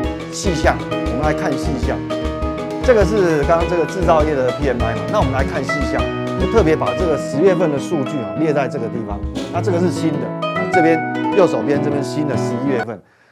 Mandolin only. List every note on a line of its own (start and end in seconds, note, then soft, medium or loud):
0.05 0.46 C#5 medium
0.46 0.91 B4 medium
0.91 1.77 D#5 medium
2.10 2.83 D#5 medium
2.83 3.29 C#5 medium
3.30 3.60 B4 medium
3.61 4.46 B4 medium
4.48 4.56 E5 loud
4.80 5.22 D#5 medium
5.22 5.69 C#5 medium
5.69 5.96 E5 loud
5.99 6.40 D#5 medium
6.42 6.83 C#5 loud
6.87 7.42 D#5 medium
7.47 7.60 C#5 medium
7.60 7.76 B4 medium
7.77 8.04 D#5 medium
8.06 8.91 E5 medium
10.42 10.56 D#5 medium
10.56 10.72 E5 medium
10.73 11.15 F#5 loud
11.15 11.23 B4 medium
11.24 11.31 A4 medium
11.32 11.60 B4 medium
12.79 12.83 F#5 medium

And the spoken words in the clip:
细项，我们来看细项。这个是刚刚这个制造业的 PMI 嘛？那我们来看细项。我特别把这个十月份的数据啊列在这个地方。那这个是新的，好，这边右手边这边新的十一月份。